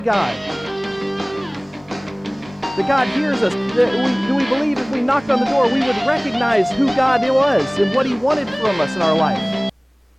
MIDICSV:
0, 0, Header, 1, 6, 480
1, 0, Start_track
1, 0, Tempo, 354400
1, 191, Time_signature, 4, 2, 24, 8
1, 13131, End_track
2, 0, Start_track
2, 0, Title_t, "Lead electric guitar"
2, 0, Program_c, 0, 29
2, 182, Note_on_c, 0, 75, 110
2, 653, Note_off_c, 0, 75, 0
2, 679, Note_on_c, 0, 70, 81
2, 906, Note_on_c, 0, 67, 78
2, 909, Note_off_c, 0, 70, 0
2, 1128, Note_off_c, 0, 67, 0
2, 1144, Note_on_c, 0, 67, 97
2, 2081, Note_off_c, 0, 67, 0
2, 3564, Note_on_c, 0, 82, 94
2, 3782, Note_off_c, 0, 82, 0
2, 3782, Note_on_c, 0, 79, 92
2, 4023, Note_off_c, 0, 79, 0
2, 4040, Note_on_c, 0, 75, 103
2, 4271, Note_on_c, 0, 72, 88
2, 4272, Note_off_c, 0, 75, 0
2, 4500, Note_off_c, 0, 72, 0
2, 4505, Note_on_c, 0, 70, 96
2, 4745, Note_off_c, 0, 70, 0
2, 4747, Note_on_c, 0, 67, 89
2, 4986, Note_off_c, 0, 67, 0
2, 5026, Note_on_c, 0, 63, 96
2, 5246, Note_off_c, 0, 63, 0
2, 5275, Note_on_c, 0, 64, 91
2, 6190, Note_off_c, 0, 64, 0
2, 7202, Note_on_c, 0, 79, 97
2, 7399, Note_off_c, 0, 79, 0
2, 7399, Note_on_c, 0, 77, 82
2, 7632, Note_off_c, 0, 77, 0
2, 7638, Note_on_c, 0, 74, 93
2, 7866, Note_on_c, 0, 79, 109
2, 7872, Note_off_c, 0, 74, 0
2, 8105, Note_off_c, 0, 79, 0
2, 8127, Note_on_c, 0, 77, 108
2, 8340, Note_on_c, 0, 75, 79
2, 8357, Note_off_c, 0, 77, 0
2, 8582, Note_off_c, 0, 75, 0
2, 8586, Note_on_c, 0, 79, 101
2, 8805, Note_off_c, 0, 79, 0
2, 8810, Note_on_c, 0, 77, 95
2, 9057, Note_off_c, 0, 77, 0
2, 9089, Note_on_c, 0, 75, 77
2, 9310, Note_on_c, 0, 79, 92
2, 9317, Note_off_c, 0, 75, 0
2, 9547, Note_off_c, 0, 79, 0
2, 9593, Note_on_c, 0, 77, 87
2, 9809, Note_off_c, 0, 77, 0
2, 9813, Note_on_c, 0, 75, 92
2, 10038, Note_off_c, 0, 75, 0
2, 10064, Note_on_c, 0, 74, 107
2, 10982, Note_off_c, 0, 74, 0
2, 11476, Note_on_c, 0, 74, 110
2, 11709, Note_off_c, 0, 74, 0
2, 11736, Note_on_c, 0, 72, 104
2, 12191, Note_off_c, 0, 72, 0
2, 12219, Note_on_c, 0, 76, 93
2, 12440, Note_off_c, 0, 76, 0
2, 12473, Note_on_c, 0, 79, 97
2, 12690, Note_off_c, 0, 79, 0
2, 12690, Note_on_c, 0, 76, 92
2, 12915, Note_off_c, 0, 76, 0
2, 12932, Note_on_c, 0, 76, 99
2, 13131, Note_off_c, 0, 76, 0
2, 13131, End_track
3, 0, Start_track
3, 0, Title_t, "Distorted electric guitar"
3, 0, Program_c, 1, 30
3, 155, Note_on_c, 1, 43, 96
3, 172, Note_on_c, 1, 50, 93
3, 177, Note_on_c, 1, 55, 103
3, 393, Note_off_c, 1, 43, 0
3, 393, Note_off_c, 1, 50, 0
3, 409, Note_on_c, 1, 43, 67
3, 409, Note_on_c, 1, 50, 88
3, 410, Note_off_c, 1, 55, 0
3, 637, Note_off_c, 1, 43, 0
3, 637, Note_off_c, 1, 50, 0
3, 658, Note_on_c, 1, 43, 76
3, 663, Note_on_c, 1, 50, 89
3, 880, Note_off_c, 1, 50, 0
3, 882, Note_off_c, 1, 43, 0
3, 896, Note_on_c, 1, 50, 83
3, 897, Note_on_c, 1, 43, 69
3, 1121, Note_off_c, 1, 43, 0
3, 1121, Note_off_c, 1, 50, 0
3, 1140, Note_on_c, 1, 43, 71
3, 1143, Note_on_c, 1, 50, 88
3, 1357, Note_off_c, 1, 43, 0
3, 1365, Note_off_c, 1, 50, 0
3, 1373, Note_on_c, 1, 43, 78
3, 1386, Note_on_c, 1, 50, 81
3, 1600, Note_off_c, 1, 43, 0
3, 1606, Note_off_c, 1, 50, 0
3, 1622, Note_on_c, 1, 43, 77
3, 1635, Note_on_c, 1, 50, 84
3, 1844, Note_off_c, 1, 43, 0
3, 1851, Note_off_c, 1, 50, 0
3, 1862, Note_on_c, 1, 43, 69
3, 1870, Note_on_c, 1, 50, 83
3, 2085, Note_off_c, 1, 43, 0
3, 2088, Note_off_c, 1, 50, 0
3, 2121, Note_on_c, 1, 43, 78
3, 2129, Note_on_c, 1, 50, 90
3, 2334, Note_off_c, 1, 43, 0
3, 2338, Note_off_c, 1, 50, 0
3, 2360, Note_on_c, 1, 43, 76
3, 2369, Note_on_c, 1, 50, 78
3, 2574, Note_off_c, 1, 43, 0
3, 2578, Note_off_c, 1, 50, 0
3, 2590, Note_on_c, 1, 43, 73
3, 2601, Note_on_c, 1, 50, 79
3, 2798, Note_off_c, 1, 43, 0
3, 2799, Note_off_c, 1, 50, 0
3, 2814, Note_on_c, 1, 43, 66
3, 2816, Note_on_c, 1, 50, 76
3, 3041, Note_off_c, 1, 43, 0
3, 3042, Note_off_c, 1, 50, 0
3, 3062, Note_on_c, 1, 43, 80
3, 3070, Note_on_c, 1, 50, 81
3, 3286, Note_off_c, 1, 43, 0
3, 3290, Note_off_c, 1, 50, 0
3, 3321, Note_on_c, 1, 43, 85
3, 3321, Note_on_c, 1, 50, 89
3, 3535, Note_off_c, 1, 43, 0
3, 3536, Note_off_c, 1, 50, 0
3, 3560, Note_on_c, 1, 50, 77
3, 3561, Note_on_c, 1, 43, 81
3, 3771, Note_off_c, 1, 43, 0
3, 3775, Note_off_c, 1, 50, 0
3, 3787, Note_on_c, 1, 43, 73
3, 3793, Note_on_c, 1, 50, 85
3, 4009, Note_off_c, 1, 43, 0
3, 4012, Note_off_c, 1, 50, 0
3, 4042, Note_on_c, 1, 48, 98
3, 4043, Note_on_c, 1, 55, 97
3, 4060, Note_on_c, 1, 60, 118
3, 4263, Note_off_c, 1, 48, 0
3, 4267, Note_off_c, 1, 55, 0
3, 4275, Note_off_c, 1, 60, 0
3, 4279, Note_on_c, 1, 48, 80
3, 4291, Note_on_c, 1, 55, 92
3, 4495, Note_off_c, 1, 48, 0
3, 4501, Note_off_c, 1, 55, 0
3, 4527, Note_on_c, 1, 48, 81
3, 4535, Note_on_c, 1, 55, 93
3, 4739, Note_off_c, 1, 48, 0
3, 4743, Note_off_c, 1, 55, 0
3, 4766, Note_on_c, 1, 48, 71
3, 4771, Note_on_c, 1, 55, 75
3, 4979, Note_off_c, 1, 48, 0
3, 4981, Note_off_c, 1, 55, 0
3, 5003, Note_on_c, 1, 48, 77
3, 5012, Note_on_c, 1, 55, 88
3, 5217, Note_off_c, 1, 48, 0
3, 5222, Note_off_c, 1, 55, 0
3, 5246, Note_on_c, 1, 48, 79
3, 5260, Note_on_c, 1, 55, 92
3, 5459, Note_off_c, 1, 48, 0
3, 5466, Note_off_c, 1, 55, 0
3, 5483, Note_on_c, 1, 48, 70
3, 5487, Note_on_c, 1, 55, 87
3, 5697, Note_off_c, 1, 48, 0
3, 5700, Note_off_c, 1, 55, 0
3, 5744, Note_on_c, 1, 48, 68
3, 5750, Note_on_c, 1, 55, 80
3, 5948, Note_off_c, 1, 48, 0
3, 5951, Note_off_c, 1, 55, 0
3, 5984, Note_on_c, 1, 50, 95
3, 5996, Note_on_c, 1, 57, 95
3, 6000, Note_on_c, 1, 62, 103
3, 6198, Note_off_c, 1, 50, 0
3, 6204, Note_off_c, 1, 57, 0
3, 6206, Note_off_c, 1, 62, 0
3, 6230, Note_on_c, 1, 57, 78
3, 6231, Note_on_c, 1, 50, 84
3, 6431, Note_off_c, 1, 57, 0
3, 6432, Note_off_c, 1, 50, 0
3, 6454, Note_on_c, 1, 50, 77
3, 6467, Note_on_c, 1, 57, 83
3, 6663, Note_off_c, 1, 50, 0
3, 6670, Note_off_c, 1, 57, 0
3, 6690, Note_on_c, 1, 50, 70
3, 6702, Note_on_c, 1, 57, 77
3, 6901, Note_off_c, 1, 50, 0
3, 6907, Note_off_c, 1, 57, 0
3, 6935, Note_on_c, 1, 57, 85
3, 6939, Note_on_c, 1, 50, 74
3, 7144, Note_off_c, 1, 57, 0
3, 7146, Note_off_c, 1, 50, 0
3, 7166, Note_on_c, 1, 50, 77
3, 7172, Note_on_c, 1, 57, 87
3, 7379, Note_off_c, 1, 50, 0
3, 7382, Note_off_c, 1, 57, 0
3, 7413, Note_on_c, 1, 50, 61
3, 7414, Note_on_c, 1, 57, 74
3, 7623, Note_off_c, 1, 50, 0
3, 7623, Note_off_c, 1, 57, 0
3, 7649, Note_on_c, 1, 50, 68
3, 7663, Note_on_c, 1, 57, 80
3, 7861, Note_off_c, 1, 50, 0
3, 7867, Note_off_c, 1, 57, 0
3, 7887, Note_on_c, 1, 43, 89
3, 7898, Note_on_c, 1, 50, 99
3, 7910, Note_on_c, 1, 55, 103
3, 8109, Note_off_c, 1, 43, 0
3, 8115, Note_off_c, 1, 50, 0
3, 8121, Note_off_c, 1, 55, 0
3, 8135, Note_on_c, 1, 43, 72
3, 8142, Note_on_c, 1, 50, 82
3, 8344, Note_off_c, 1, 43, 0
3, 8347, Note_off_c, 1, 50, 0
3, 8376, Note_on_c, 1, 43, 69
3, 8388, Note_on_c, 1, 50, 88
3, 8584, Note_off_c, 1, 43, 0
3, 8590, Note_off_c, 1, 50, 0
3, 8618, Note_on_c, 1, 43, 79
3, 8620, Note_on_c, 1, 50, 80
3, 8825, Note_off_c, 1, 43, 0
3, 8826, Note_off_c, 1, 50, 0
3, 8854, Note_on_c, 1, 43, 75
3, 8865, Note_on_c, 1, 50, 79
3, 9063, Note_off_c, 1, 43, 0
3, 9068, Note_off_c, 1, 50, 0
3, 9102, Note_on_c, 1, 43, 78
3, 9104, Note_on_c, 1, 50, 85
3, 9307, Note_off_c, 1, 43, 0
3, 9308, Note_off_c, 1, 50, 0
3, 9331, Note_on_c, 1, 43, 74
3, 9345, Note_on_c, 1, 50, 81
3, 9541, Note_off_c, 1, 43, 0
3, 9548, Note_off_c, 1, 50, 0
3, 9569, Note_on_c, 1, 43, 79
3, 9573, Note_on_c, 1, 50, 82
3, 9780, Note_off_c, 1, 43, 0
3, 9782, Note_off_c, 1, 50, 0
3, 9800, Note_on_c, 1, 43, 79
3, 9810, Note_on_c, 1, 50, 91
3, 10015, Note_off_c, 1, 43, 0
3, 10020, Note_off_c, 1, 50, 0
3, 10050, Note_on_c, 1, 43, 74
3, 10056, Note_on_c, 1, 50, 90
3, 10260, Note_off_c, 1, 43, 0
3, 10263, Note_off_c, 1, 50, 0
3, 10285, Note_on_c, 1, 43, 78
3, 10287, Note_on_c, 1, 50, 81
3, 10497, Note_off_c, 1, 43, 0
3, 10498, Note_off_c, 1, 50, 0
3, 10532, Note_on_c, 1, 43, 64
3, 10545, Note_on_c, 1, 50, 85
3, 10740, Note_off_c, 1, 43, 0
3, 10747, Note_off_c, 1, 50, 0
3, 10777, Note_on_c, 1, 43, 70
3, 10785, Note_on_c, 1, 50, 88
3, 10983, Note_off_c, 1, 43, 0
3, 10987, Note_off_c, 1, 50, 0
3, 10999, Note_on_c, 1, 43, 78
3, 11004, Note_on_c, 1, 50, 94
3, 11214, Note_off_c, 1, 43, 0
3, 11216, Note_off_c, 1, 50, 0
3, 11236, Note_on_c, 1, 43, 78
3, 11251, Note_on_c, 1, 50, 86
3, 11452, Note_off_c, 1, 43, 0
3, 11460, Note_off_c, 1, 50, 0
3, 11466, Note_on_c, 1, 43, 70
3, 11474, Note_on_c, 1, 50, 85
3, 11687, Note_off_c, 1, 43, 0
3, 11691, Note_off_c, 1, 50, 0
3, 11721, Note_on_c, 1, 48, 101
3, 11728, Note_on_c, 1, 55, 109
3, 11736, Note_on_c, 1, 60, 111
3, 11944, Note_off_c, 1, 48, 0
3, 11947, Note_off_c, 1, 55, 0
3, 11952, Note_off_c, 1, 60, 0
3, 11964, Note_on_c, 1, 48, 76
3, 11966, Note_on_c, 1, 55, 86
3, 12176, Note_off_c, 1, 48, 0
3, 12177, Note_off_c, 1, 55, 0
3, 12197, Note_on_c, 1, 48, 75
3, 12202, Note_on_c, 1, 55, 80
3, 12412, Note_off_c, 1, 48, 0
3, 12414, Note_off_c, 1, 55, 0
3, 12440, Note_on_c, 1, 48, 64
3, 12452, Note_on_c, 1, 55, 83
3, 12653, Note_off_c, 1, 48, 0
3, 12659, Note_off_c, 1, 55, 0
3, 12686, Note_on_c, 1, 48, 79
3, 12693, Note_on_c, 1, 55, 86
3, 12896, Note_off_c, 1, 48, 0
3, 12899, Note_off_c, 1, 55, 0
3, 12940, Note_on_c, 1, 48, 84
3, 12941, Note_on_c, 1, 55, 85
3, 13131, Note_off_c, 1, 48, 0
3, 13131, Note_off_c, 1, 55, 0
3, 13131, End_track
4, 0, Start_track
4, 0, Title_t, "Overdriven electric guitar"
4, 0, Program_c, 2, 29
4, 10729, Note_on_c, 2, 50, 89
4, 10959, Note_off_c, 2, 50, 0
4, 13131, End_track
5, 0, Start_track
5, 0, Title_t, "Picked electric bass"
5, 0, Program_c, 3, 34
5, 0, Note_on_c, 3, 30, 80
5, 161, Note_off_c, 3, 30, 0
5, 182, Note_on_c, 3, 31, 95
5, 408, Note_off_c, 3, 31, 0
5, 420, Note_on_c, 3, 31, 90
5, 647, Note_off_c, 3, 31, 0
5, 660, Note_on_c, 3, 31, 88
5, 887, Note_off_c, 3, 31, 0
5, 898, Note_on_c, 3, 31, 94
5, 1127, Note_off_c, 3, 31, 0
5, 1139, Note_on_c, 3, 29, 89
5, 1358, Note_off_c, 3, 29, 0
5, 1366, Note_on_c, 3, 43, 88
5, 1594, Note_off_c, 3, 43, 0
5, 1602, Note_on_c, 3, 31, 86
5, 2060, Note_off_c, 3, 31, 0
5, 2093, Note_on_c, 3, 31, 87
5, 2547, Note_off_c, 3, 31, 0
5, 2570, Note_on_c, 3, 31, 94
5, 2804, Note_off_c, 3, 31, 0
5, 2820, Note_on_c, 3, 43, 93
5, 3049, Note_off_c, 3, 43, 0
5, 3059, Note_on_c, 3, 38, 94
5, 3289, Note_off_c, 3, 38, 0
5, 3319, Note_on_c, 3, 31, 101
5, 3528, Note_off_c, 3, 31, 0
5, 3536, Note_on_c, 3, 31, 85
5, 3768, Note_off_c, 3, 31, 0
5, 3781, Note_on_c, 3, 35, 92
5, 4011, Note_off_c, 3, 35, 0
5, 4033, Note_on_c, 3, 36, 101
5, 4257, Note_off_c, 3, 36, 0
5, 4276, Note_on_c, 3, 36, 97
5, 4499, Note_off_c, 3, 36, 0
5, 4524, Note_on_c, 3, 36, 100
5, 4743, Note_off_c, 3, 36, 0
5, 4758, Note_on_c, 3, 36, 84
5, 4980, Note_off_c, 3, 36, 0
5, 5005, Note_on_c, 3, 33, 88
5, 5213, Note_off_c, 3, 33, 0
5, 5221, Note_on_c, 3, 48, 92
5, 5451, Note_off_c, 3, 48, 0
5, 5465, Note_on_c, 3, 36, 98
5, 5915, Note_off_c, 3, 36, 0
5, 5958, Note_on_c, 3, 38, 101
5, 6402, Note_off_c, 3, 38, 0
5, 6434, Note_on_c, 3, 38, 94
5, 6658, Note_off_c, 3, 38, 0
5, 6682, Note_on_c, 3, 50, 93
5, 6903, Note_off_c, 3, 50, 0
5, 6920, Note_on_c, 3, 33, 96
5, 7133, Note_off_c, 3, 33, 0
5, 7141, Note_on_c, 3, 38, 95
5, 7371, Note_off_c, 3, 38, 0
5, 7385, Note_on_c, 3, 38, 93
5, 7614, Note_off_c, 3, 38, 0
5, 7634, Note_on_c, 3, 43, 90
5, 7858, Note_off_c, 3, 43, 0
5, 7875, Note_on_c, 3, 31, 96
5, 8099, Note_off_c, 3, 31, 0
5, 8112, Note_on_c, 3, 31, 100
5, 8337, Note_off_c, 3, 31, 0
5, 8361, Note_on_c, 3, 31, 91
5, 8582, Note_off_c, 3, 31, 0
5, 8592, Note_on_c, 3, 31, 94
5, 8817, Note_off_c, 3, 31, 0
5, 8833, Note_on_c, 3, 29, 94
5, 9057, Note_off_c, 3, 29, 0
5, 9074, Note_on_c, 3, 43, 98
5, 9298, Note_off_c, 3, 43, 0
5, 9307, Note_on_c, 3, 31, 88
5, 9755, Note_off_c, 3, 31, 0
5, 9788, Note_on_c, 3, 31, 98
5, 10235, Note_off_c, 3, 31, 0
5, 10267, Note_on_c, 3, 31, 95
5, 10493, Note_off_c, 3, 31, 0
5, 10512, Note_on_c, 3, 43, 97
5, 10736, Note_off_c, 3, 43, 0
5, 10754, Note_on_c, 3, 38, 94
5, 10973, Note_off_c, 3, 38, 0
5, 10981, Note_on_c, 3, 31, 99
5, 11209, Note_off_c, 3, 31, 0
5, 11237, Note_on_c, 3, 31, 89
5, 11450, Note_off_c, 3, 31, 0
5, 11459, Note_on_c, 3, 38, 90
5, 11688, Note_off_c, 3, 38, 0
5, 11722, Note_on_c, 3, 36, 99
5, 11941, Note_off_c, 3, 36, 0
5, 11955, Note_on_c, 3, 36, 105
5, 12176, Note_off_c, 3, 36, 0
5, 12201, Note_on_c, 3, 36, 100
5, 12420, Note_off_c, 3, 36, 0
5, 12443, Note_on_c, 3, 36, 99
5, 12660, Note_off_c, 3, 36, 0
5, 12680, Note_on_c, 3, 33, 102
5, 12899, Note_off_c, 3, 33, 0
5, 12910, Note_on_c, 3, 48, 92
5, 13131, Note_off_c, 3, 48, 0
5, 13131, End_track
6, 0, Start_track
6, 0, Title_t, "Drums"
6, 174, Note_on_c, 9, 49, 113
6, 180, Note_on_c, 9, 36, 104
6, 309, Note_off_c, 9, 49, 0
6, 315, Note_off_c, 9, 36, 0
6, 658, Note_on_c, 9, 46, 53
6, 668, Note_on_c, 9, 38, 107
6, 793, Note_off_c, 9, 46, 0
6, 804, Note_off_c, 9, 38, 0
6, 898, Note_on_c, 9, 36, 81
6, 1034, Note_off_c, 9, 36, 0
6, 1130, Note_on_c, 9, 46, 61
6, 1136, Note_on_c, 9, 36, 114
6, 1266, Note_off_c, 9, 46, 0
6, 1272, Note_off_c, 9, 36, 0
6, 1613, Note_on_c, 9, 46, 58
6, 1624, Note_on_c, 9, 38, 121
6, 1748, Note_off_c, 9, 46, 0
6, 1759, Note_off_c, 9, 38, 0
6, 2089, Note_on_c, 9, 46, 55
6, 2094, Note_on_c, 9, 36, 100
6, 2225, Note_off_c, 9, 46, 0
6, 2229, Note_off_c, 9, 36, 0
6, 2578, Note_on_c, 9, 46, 63
6, 2589, Note_on_c, 9, 38, 113
6, 2714, Note_off_c, 9, 46, 0
6, 2725, Note_off_c, 9, 38, 0
6, 2819, Note_on_c, 9, 36, 89
6, 2955, Note_off_c, 9, 36, 0
6, 3053, Note_on_c, 9, 46, 73
6, 3060, Note_on_c, 9, 36, 115
6, 3188, Note_off_c, 9, 46, 0
6, 3195, Note_off_c, 9, 36, 0
6, 3553, Note_on_c, 9, 46, 64
6, 3564, Note_on_c, 9, 38, 119
6, 3688, Note_off_c, 9, 46, 0
6, 3699, Note_off_c, 9, 38, 0
6, 4030, Note_on_c, 9, 46, 59
6, 4033, Note_on_c, 9, 36, 112
6, 4166, Note_off_c, 9, 46, 0
6, 4168, Note_off_c, 9, 36, 0
6, 4510, Note_on_c, 9, 46, 63
6, 4521, Note_on_c, 9, 38, 113
6, 4646, Note_off_c, 9, 46, 0
6, 4657, Note_off_c, 9, 38, 0
6, 4760, Note_on_c, 9, 36, 88
6, 4895, Note_off_c, 9, 36, 0
6, 5001, Note_on_c, 9, 36, 127
6, 5005, Note_on_c, 9, 46, 66
6, 5137, Note_off_c, 9, 36, 0
6, 5141, Note_off_c, 9, 46, 0
6, 5478, Note_on_c, 9, 46, 60
6, 5489, Note_on_c, 9, 38, 116
6, 5614, Note_off_c, 9, 46, 0
6, 5625, Note_off_c, 9, 38, 0
6, 5962, Note_on_c, 9, 36, 122
6, 5965, Note_on_c, 9, 46, 61
6, 6097, Note_off_c, 9, 36, 0
6, 6100, Note_off_c, 9, 46, 0
6, 6441, Note_on_c, 9, 46, 60
6, 6452, Note_on_c, 9, 38, 119
6, 6576, Note_off_c, 9, 46, 0
6, 6587, Note_off_c, 9, 38, 0
6, 6680, Note_on_c, 9, 36, 99
6, 6815, Note_off_c, 9, 36, 0
6, 6919, Note_on_c, 9, 36, 116
6, 6921, Note_on_c, 9, 46, 70
6, 7054, Note_off_c, 9, 36, 0
6, 7057, Note_off_c, 9, 46, 0
6, 7389, Note_on_c, 9, 46, 69
6, 7400, Note_on_c, 9, 38, 122
6, 7525, Note_off_c, 9, 46, 0
6, 7536, Note_off_c, 9, 38, 0
6, 7646, Note_on_c, 9, 38, 65
6, 7781, Note_off_c, 9, 38, 0
6, 7875, Note_on_c, 9, 36, 105
6, 7876, Note_on_c, 9, 46, 60
6, 7876, Note_on_c, 9, 49, 100
6, 8011, Note_off_c, 9, 36, 0
6, 8011, Note_off_c, 9, 46, 0
6, 8011, Note_off_c, 9, 49, 0
6, 8345, Note_on_c, 9, 46, 63
6, 8356, Note_on_c, 9, 38, 110
6, 8480, Note_off_c, 9, 46, 0
6, 8491, Note_off_c, 9, 38, 0
6, 8593, Note_on_c, 9, 36, 88
6, 8729, Note_off_c, 9, 36, 0
6, 8831, Note_on_c, 9, 46, 66
6, 8832, Note_on_c, 9, 36, 112
6, 8966, Note_off_c, 9, 46, 0
6, 8967, Note_off_c, 9, 36, 0
6, 9310, Note_on_c, 9, 46, 68
6, 9321, Note_on_c, 9, 38, 118
6, 9445, Note_off_c, 9, 46, 0
6, 9456, Note_off_c, 9, 38, 0
6, 9796, Note_on_c, 9, 36, 100
6, 9800, Note_on_c, 9, 46, 63
6, 9932, Note_off_c, 9, 36, 0
6, 9935, Note_off_c, 9, 46, 0
6, 10277, Note_on_c, 9, 46, 60
6, 10288, Note_on_c, 9, 38, 107
6, 10413, Note_off_c, 9, 46, 0
6, 10423, Note_off_c, 9, 38, 0
6, 10515, Note_on_c, 9, 36, 91
6, 10651, Note_off_c, 9, 36, 0
6, 10754, Note_on_c, 9, 46, 63
6, 10756, Note_on_c, 9, 36, 125
6, 10889, Note_off_c, 9, 46, 0
6, 10891, Note_off_c, 9, 36, 0
6, 11236, Note_on_c, 9, 46, 72
6, 11247, Note_on_c, 9, 38, 127
6, 11371, Note_off_c, 9, 46, 0
6, 11382, Note_off_c, 9, 38, 0
6, 11717, Note_on_c, 9, 46, 65
6, 11719, Note_on_c, 9, 36, 125
6, 11853, Note_off_c, 9, 46, 0
6, 11854, Note_off_c, 9, 36, 0
6, 12195, Note_on_c, 9, 46, 65
6, 12206, Note_on_c, 9, 38, 110
6, 12331, Note_off_c, 9, 46, 0
6, 12342, Note_off_c, 9, 38, 0
6, 12440, Note_on_c, 9, 36, 97
6, 12575, Note_off_c, 9, 36, 0
6, 12677, Note_on_c, 9, 36, 119
6, 12679, Note_on_c, 9, 46, 74
6, 12812, Note_off_c, 9, 36, 0
6, 12815, Note_off_c, 9, 46, 0
6, 13131, End_track
0, 0, End_of_file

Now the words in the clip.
God. That God hears us. That we, do we believe if we knocked on the door, we would recognize who God was and what He wanted from us in our life?